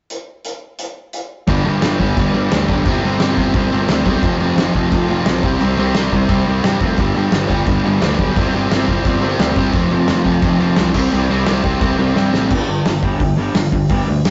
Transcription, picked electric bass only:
1.48 G1
1.65 G1
1.82 G1
2.00 G1
2.17 G1
2.35 G1
2.52 D2
2.68 B1
2.86 G1
3.04 G1
3.20 G1
3.37 G1
3.54 G1
3.73 G1
3.89 D2
4.06 B1
4.23 F1
4.40 F1
4.57 F1
4.75 F1
4.92 F1
5.09 F1
5.27 B1
5.43 C2
5.61 C2
5.78 C2
5.95 C2
6.12 C2
6.29 C2
6.47 C2
6.64 G2
6.81 F1
6.98 G1
7.15 G1
7.32 G1
7.50 G1
7.67 G1
7.84 G1
8.01 D2
8.19 B1
8.36 G1
8.54 G1
8.72 G1
8.88 G1
9.05 G1
9.22 G1
9.39 D2
9.56 G1
9.74 F1
9.93 F1
10.09 F1
10.25 F1
10.43 F1
10.61 F1
10.79 C2
10.94 C2
11.13 C2
11.31 C2
11.48 C2
11.63 C2
11.82 C2
11.99 C2
12.16 G2
12.34 A1
12.50 G1
12.69 G1
12.86 G1
13.03 G1
13.20 G1
13.37 G1
13.55 G1
13.72 G1
13.89 G1
14.08 D2
14.26 G1

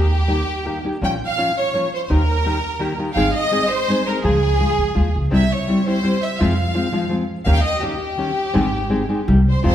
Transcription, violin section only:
Already playing: G4
1.05 G5
1.25 F5
1.59 C#5
1.94 C5
2.05 C5
2.11 A#4
3.13 F5 G5
3.34 D#5
3.69 C5
4.07 A#4
4.23 G#4
5.34 E5
5.52 C#5
5.89 C5
6.24 E5
6.40 F5
7.46 F5
7.53 F5 G5
7.63 D#5
7.80 G4
9.49 C5
9.64 C5

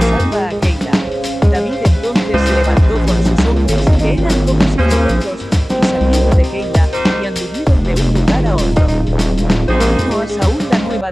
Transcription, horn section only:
Already playing: D#4 G4 G#4 C5
2.34 D#4 F4 G#4 C5
4.78 C#4 F4 G#4 C5
6.93 D#4 G4 A#4 C5
9.68 D#4 G4 G#4 C5

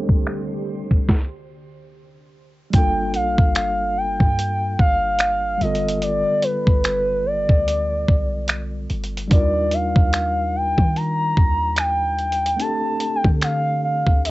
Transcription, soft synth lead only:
2.74 G5
3.15 F5
3.56 F5
3.97 G5
4.79 F5
5.62 D#5
6.02 D5
6.43 B4
7.26 D5
9.32 D5
9.73 F5
10.56 G5
10.96 A#5
11.79 G5
12.61 A5
13.16 G5
13.44 F5
13.85 F5
14.25 D#5

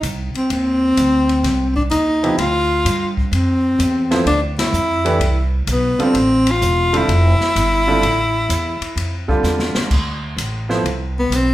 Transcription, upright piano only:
2.23 C3 F3 B3 E4 G4
4.11 F3 B3 E4 A4 C5
5.05 E3 A3 D4 G4 B4
5.99 D3 G3 C4 F4 A4
6.93 D3 G3 C4 F4 A4
7.87 D3 G3 C4 F4 A4
9.28 D3 G3 C4 F4 A4
10.69 F3 B3 E4 A4 C5

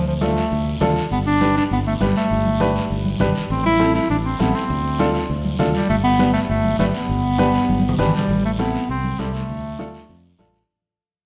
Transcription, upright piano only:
0.21 D4 F4 A4
0.81 D4 F4 A4
1.41 D4 G4 B4
2.00 D4 G4 B4
2.60 D4 G4 B4
3.20 D4 G4 B4
3.79 C4 E4 A4
4.39 C4 E4 A4
4.99 D4 F4 A4
5.59 D4 F4 A4
6.19 D4 G4 B4
6.79 D4 G4 B4
7.38 D4 G4 B4
7.99 D4 G4 B4
8.59 C4 E4 A4
9.19 C4 E4 A4
9.79 D4 F4 A4
10.39 D4 F4 A4

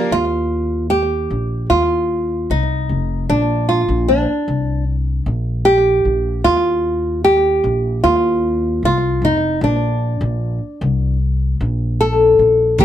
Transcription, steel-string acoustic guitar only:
Already playing: F3 A#3 D4 A#4
12.78 D#3 F3 A#3 F4 G4

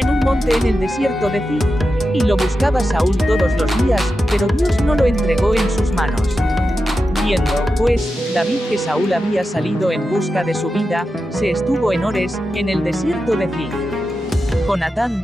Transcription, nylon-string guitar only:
0.02 D#4
0.32 E4
0.42 D#4
0.61 F#4
1.01 G#4
1.20 G#4
1.60 G#4
1.81 B4
2.40 A#4
2.60 G#4
2.80 A#4
3.00 G#4
3.20 D#4
3.51 E4
3.60 D#4
3.79 F#4
4.18 G#4
4.39 G#4
4.78 E4
4.98 B4
5.58 A#4
5.78 G#4
5.98 A#4
6.17 G#4
6.38 D#4
6.68 E4
6.78 D#4
6.97 F#4
7.37 G#4
7.56 G#4
7.96 G#4
8.17 B4
8.76 A#4
8.96 G#4
9.15 A#4
9.35 G#4
9.56 D#4
9.86 E4
9.95 D#4
10.15 F#4
10.54 G#4
10.75 G#4
11.14 E4
11.33 B4
11.94 A#4
12.13 G#4
12.33 A#4
12.53 G#4
12.74 D#4
13.03 E4
13.13 D#4
13.32 F#4
13.73 G#4
13.92 G#4
14.32 G#4
14.52 B4

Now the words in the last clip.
en un monte en el desierto de Zif, y lo buscaba Saúl todos los días, pero Dios no lo entregó en sus manos. Viendo, pues, David que Saúl había salido en busca de su vida, se estuvo en Ores, en el desierto de Zif. Jonatán